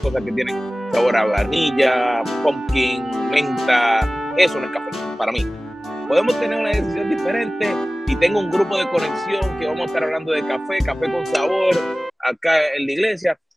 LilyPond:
<<
  \new Staff \with { instrumentName = "Flugelhorn" } { \time 3/4 \key g \major \tempo 4 = 134 r4 g'8 b'8 a'4 | g'2~ g'8 r8 | r4 e'8 fis'8 g'16 g'8. | a'8. d''16 a'4. r8 |
r4 fis'8 a'8 d''4 | g'2~ g'8 r8 | r4 a'8 c''8 a'4 | g'2 r4 |
\key c \major r8 g'4 c''8 b'8 c''8 | }
  \new Staff \with { instrumentName = "Accordion" } { \time 3/4 \key g \major g,4 <b d' g'>8 r8 <b d' g'>8 r8 | g,4 <b e' g'>8 r8 <b e' g'>8 r8 | c4 <c' e' g'>8 r8 <c' e' g'>8 r8 | d4 <a d' fis'>8 r8 <a d' fis'>8 r8 |
a,4 <a d' fis'>8 r8 <a d' fis'>8 r8 | g,4 <b d' g'>8 r8 <b d' g'>8 r8 | d4 <a d' fis'>8 r8 <a d' fis'>8 r8 | g,4 <b d' g'>8 r8 <b d' g'>8 r8 |
\key c \major c4 <c' e' g'>8 r8 <c' e' g'>8 r8 | }
  \new Staff \with { instrumentName = "Clarinet" } { \time 3/4 \key g \major g2. | b4 c'8 d'4. | c'2. | d'2~ d'8 r8 |
e'8 d'2~ d'8 | e'4 d'4 e'4 | d'4 c'2 | b4. r8 d'4 |
\key c \major r2. | }
  \new DrumStaff \with { instrumentName = "Drums" } \drummode { \time 3/4 <hh bd>4 hh4 <hh sn>4 | <hh bd>4 hh4 <hh sn>4 | <hh bd>4 hh4 <hh sn>4 | <hh bd>4 hh4 <hh sn>4 |
<hh bd>4 hh4 <hh sn>4 | <hh bd>4 hh4 <hh sn>4 | <hh bd>4 hh4 <hh sn>4 | <hh bd>4 hh4 r4 |
<hh bd>4 hh4 <hh sn>4 | }
>>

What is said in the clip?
cosas que tienen sabor a vainilla, pumpkin, menta, eso no es café para mí. Podemos tener una decisión diferente y tengo un grupo de conexión que vamos a estar hablando de café, café con sabor acá en la iglesia,